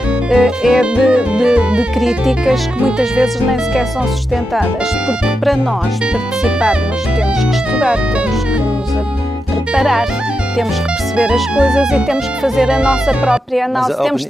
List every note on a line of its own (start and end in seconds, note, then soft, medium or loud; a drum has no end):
0.02 0.33 A#1 medium
0.02 0.22 F3 medium
0.02 0.22 G#3 medium
0.02 0.23 C#4 medium
0.02 0.23 F4 medium
0.02 0.23 A#4 medium
0.02 0.21 C#5 medium
0.21 0.36 F4 medium
0.33 0.63 F2 medium
0.33 0.44 F3 medium
0.33 0.44 G#3 medium
0.33 0.44 C#4 medium
0.33 0.44 F4 medium
0.33 0.52 G#4 medium
0.33 0.44 A#4 medium
0.52 0.66 C5 medium
0.63 0.80 D#2 medium
0.63 0.83 D#3 medium
0.63 0.83 A#3 medium
0.63 0.83 C#4 medium
0.63 0.83 G4 medium
0.63 0.84 A#4 medium
0.63 0.82 C#5 medium
0.82 0.99 C5 medium
0.82 muted upright bass stroke soft
0.95 1.25 G2 medium
0.95 1.05 D#3 loud
0.95 1.05 A#3 medium
0.95 1.06 C#4 medium
0.95 1.06 G4 medium
0.95 1.06 A#4 loud
0.95 1.08 C#5 medium
1.06 1.18 D#5 medium
1.12 1.25 C#4 soft
1.12 1.25 G4 medium
1.12 1.25 A#4 medium
1.16 1.27 C#5 medium
1.25 1.55 F2 medium
1.25 1.44 F3 medium
1.25 1.45 C4 medium
1.25 1.45 D4 medium
1.25 1.45 A4 medium
1.25 1.46 C5 medium
1.44 1.59 D5 medium
1.56 1.86 E2 medium
1.56 1.66 F3 medium
1.56 1.66 C4 medium
1.56 1.67 D4 medium
1.56 1.67 A4 medium
1.56 1.76 B4 medium
1.74 1.89 A#4 medium
1.86 2.16 D2 medium
1.86 2.06 F3 medium
1.86 2.06 C4 medium
1.86 2.06 D4 medium
1.86 2.06 A4 medium
1.86 2.05 A4 medium
2.06 2.20 F4 medium
2.17 2.46 C2 medium
2.17 2.27 F3 medium
2.17 2.27 C4 medium
2.17 2.28 D4 medium
2.17 2.35 G4 medium
2.17 2.28 A4 loud
2.36 2.48 C4 soft
2.36 2.48 D4 medium
2.36 2.52 F4 medium
2.36 2.47 A4 medium
2.46 2.77 B1 medium
2.46 2.67 B2 medium
2.46 2.67 F#3 medium
2.46 2.67 A3 medium
2.46 2.67 D4 medium
2.46 2.67 F#4 medium
2.46 2.61 F#4 medium
2.60 2.72 E4 medium
2.70 2.82 F#4 medium
2.77 3.07 A1 medium
2.77 2.89 B2 medium
2.77 2.89 F#3 medium
2.77 2.89 A3 medium
2.77 2.89 D4 medium
2.77 2.89 F#4 medium
2.77 2.99 G#4 medium
2.97 3.40 A#4 loud
3.08 3.37 A#1 medium
3.08 3.28 F3 medium
3.08 3.28 G#3 medium
3.08 3.28 D4 medium
3.08 3.29 F4 medium
3.08 3.29 A#4 medium
3.38 3.68 F1 medium
3.38 3.50 F3 medium
3.38 3.50 G#3 loud
3.38 3.50 D4 loud
3.38 3.50 F4 medium
3.38 3.50 A#4 loud
3.58 3.70 D4 soft
3.58 3.70 F4 medium
3.58 3.69 A#4 medium
3.58 4.02 E5 medium
3.69 3.98 A1 medium
3.69 3.89 E3 medium
3.69 3.89 G3 medium
3.69 3.89 C4 medium
3.69 3.89 E4 medium
3.69 3.89 A4 medium
3.99 4.29 C2 medium
3.99 4.11 E3 medium
3.99 4.11 G3 medium
3.99 4.11 C4 medium
3.99 4.12 E4 medium
3.99 4.12 A4 medium
3.99 4.18 C5 medium
4.30 4.46 E2 medium
4.30 4.50 E3 medium
4.30 4.50 G3 medium
4.30 4.50 C4 medium
4.30 4.50 E4 medium
4.30 4.50 A4 medium
4.48 muted upright bass stroke soft
4.60 4.77 F2 loud
4.60 4.72 E3 medium
4.60 4.72 G3 medium
4.60 4.72 C4 loud
4.60 4.72 E4 loud
4.60 4.72 A4 loud
4.77 4.92 C4 medium
4.77 4.92 E4 medium
4.77 4.91 A4 medium
4.77 5.20 F5 loud
4.77 muted upright bass stroke soft
4.91 5.20 G2 medium
4.91 5.11 D3 medium
4.91 5.11 F3 medium
4.91 5.11 B3 medium
4.91 5.11 D4 medium
4.91 5.12 G4 medium
5.21 5.51 A2 medium
5.21 5.33 D3 medium
5.21 5.33 F3 loud
5.21 5.33 B3 medium
5.21 5.33 D4 loud
5.21 5.33 G4 loud
5.21 5.33 D5 medium
5.52 5.81 B2 medium
5.52 5.71 D3 medium
5.52 5.72 F3 medium
5.52 5.72 B3 medium
5.52 5.72 D4 medium
5.52 5.72 G4 medium
5.81 6.11 A2 medium
5.81 5.93 D3 medium
5.81 5.93 F3 medium
5.81 5.93 B3 loud
5.81 5.94 D4 loud
5.81 5.94 G4 loud
6.00 6.13 B3 medium
6.00 6.13 D4 medium
6.00 6.12 G4 medium
6.00 6.15 A#4 medium
6.11 6.42 G2 loud
6.11 6.32 C3 medium
6.11 6.33 G3 medium
6.11 6.33 B3 medium
6.11 6.33 E4 medium
6.11 6.33 G4 medium
6.11 6.31 B4 medium
6.32 6.45 C5 loud
6.42 6.72 F2 medium
6.42 6.54 C3 medium
6.42 6.54 G3 medium
6.42 6.54 B3 loud
6.42 6.54 E4 loud
6.42 6.54 G4 loud
6.42 6.63 D5 loud
6.61 6.77 E5 loud
6.73 7.03 E2 medium
6.73 6.93 C3 medium
6.73 6.93 G3 medium
6.73 6.93 B3 medium
6.73 6.93 E4 medium
6.73 6.93 G4 medium
6.73 6.91 D5 medium
6.92 7.08 C5 loud
7.04 7.33 C2 medium
7.04 7.15 C3 medium
7.04 7.15 G3 loud
7.04 7.15 B3 loud
7.04 7.15 E4 loud
7.04 7.15 G4 loud
7.04 7.25 E5 medium
7.23 7.36 B3 soft
7.23 7.35 E4 medium
7.23 7.35 G4 medium
7.23 7.39 G5 loud
7.34 7.63 B1 medium
7.34 7.54 B2 medium
7.34 7.54 F#3 medium
7.34 7.55 A3 medium
7.34 7.55 D#4 medium
7.34 7.55 F#4 medium
7.34 7.53 F#5 medium
7.53 7.67 E5 loud
7.64 7.81 A1 medium
7.64 7.76 B2 medium
7.64 7.76 F#3 medium
7.64 7.76 A3 medium
7.64 7.76 D#4 loud
7.64 7.76 F#4 loud
7.64 7.86 D#5 loud
7.81 7.98 C#5 medium
7.81 muted upright bass stroke soft
7.94 8.23 G#1 medium
7.94 8.15 B2 medium
7.94 8.15 F#3 medium
7.94 8.15 A3 medium
7.94 8.15 D#4 medium
7.94 8.15 F#4 medium
7.94 8.14 D#5 loud
8.15 8.28 C#5 loud
8.24 8.54 F#1 loud
8.24 8.36 B2 medium
8.24 8.37 F#3 medium
8.24 8.37 A3 loud
8.24 8.37 D#4 medium
8.24 8.37 F#4 loud
8.24 8.46 B4 medium
8.45 8.57 A3 medium
8.45 8.56 D#4 medium
8.45 8.56 F#4 medium
8.45 8.59 A#4 medium
8.55 8.85 B1 medium
8.55 8.76 E3 medium
8.55 8.76 B3 medium
8.55 8.76 C#4 medium
8.55 8.76 G#4 medium
8.55 9.48 G#4 medium
8.86 9.14 C#2 medium
8.86 8.97 E3 medium
8.86 8.97 B3 medium
8.86 8.97 C#4 medium
8.86 8.98 G#4 medium
9.04 9.16 B3 soft
9.04 9.16 C#4 soft
9.04 9.16 G#4 medium
9.15 9.45 D#2 medium
9.15 9.36 E3 medium
9.15 9.36 B3 medium
9.15 9.36 C#4 medium
9.15 9.37 G#4 medium
9.47 9.76 E2 medium
9.47 9.58 E3 medium
9.47 9.58 B3 loud
9.47 9.58 C#4 loud
9.47 9.58 G#4 loud
9.67 9.82 A#4 medium
9.76 10.06 G2 medium
9.76 9.97 D3 medium
9.76 9.97 F3 medium
9.76 9.97 B3 medium
9.76 9.97 D4 medium
9.76 9.97 G4 medium
9.80 9.98 B4 medium
9.96 10.12 D5 medium
10.08 10.37 A2 medium
10.08 10.18 D3 medium
10.08 10.18 F3 medium
10.08 10.18 B3 medium
10.08 10.19 D4 medium
10.08 10.19 G4 loud
10.08 10.21 F5 medium
10.20 10.31 A5 medium
10.26 10.38 B3 soft
10.26 10.39 D4 medium
10.26 10.38 G4 medium
10.26 10.41 G5 medium
10.38 10.68 G2 medium
10.38 10.58 D3 medium
10.38 10.58 F3 medium
10.38 10.58 B3 medium
10.38 10.59 D4 medium
10.38 10.58 G4 medium
10.38 10.56 F5 medium
10.58 10.71 A4 medium
10.69 10.98 E2 medium
10.69 10.79 D3 medium
10.69 10.79 F3 medium
10.69 10.80 B3 medium
10.69 10.80 D4 loud
10.69 10.80 G4 loud
10.69 10.87 D5 medium
10.88 11.02 F5 loud
10.99 11.28 F#2 medium
10.99 11.18 C#3 medium
10.99 11.18 E3 medium
10.99 11.18 A3 medium
10.99 11.19 C#4 medium
10.99 11.19 F#4 medium
10.99 11.16 E5 medium
11.17 11.31 G#5 loud
11.28 11.58 E2 medium
11.28 11.39 C#3 medium
11.28 11.40 E3 medium
11.28 11.40 A3 medium
11.28 11.40 C#4 loud
11.28 11.40 F#4 medium
11.28 11.49 B5 loud
11.47 11.59 A3 medium
11.47 11.60 C#4 soft
11.47 11.59 F#4 medium
11.47 11.61 G#5 medium
11.59 11.89 D#2 medium
11.59 11.79 C#3 medium
11.59 11.79 E3 medium
11.59 11.79 A3 medium
11.59 11.79 C#4 medium
11.59 11.79 F#4 medium
11.59 11.78 A5 loud
11.76 11.92 G#5 loud
11.89 12.06 C#2 medium
11.89 12.01 C#3 medium
11.89 12.01 E3 loud
11.89 12.01 A3 medium
11.89 12.01 C#4 medium
11.89 12.01 F#4 loud
11.89 12.08 F#5 medium
12.09 12.22 E5 medium
12.20 12.50 D2 medium
12.20 12.40 D3 medium
12.20 12.40 F3 medium
12.20 12.40 C4 medium
12.20 12.40 D4 medium
12.20 12.40 A4 medium
12.20 12.41 F5 loud
12.39 12.53 A4 medium
12.50 12.80 C2 medium
12.50 12.62 D3 medium
12.50 12.62 F3 medium
12.50 12.62 C4 medium
12.50 12.62 D4 medium
12.50 12.62 A4 loud
12.50 12.69 C5 medium
12.70 12.82 C4 soft
12.70 12.82 D4 medium
12.70 12.81 A4 medium
12.70 12.85 E5 medium
12.80 13.10 G1 medium
12.80 13.01 D3 medium
12.80 13.01 F3 medium
12.80 13.01 B3 medium
12.80 13.01 D4 medium
12.80 13.02 G4 medium
12.80 13.03 F5 loud
13.01 13.15 E5 medium
13.11 13.37 B1 medium
13.11 13.22 D3 medium
13.11 13.23 F3 medium
13.11 13.23 B3 loud
13.11 13.23 D4 loud
13.11 13.23 G4 medium
13.11 13.33 C#5 medium
13.31 13.37 D5 medium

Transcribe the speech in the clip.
é de, de- de críticas que muitas vezes nem sequer são sustentadas, porque para nós participarmos temos que estudar, temos que nos preparar, temos que perceber as coisas e temos que fazer a nossa própria análise, temos que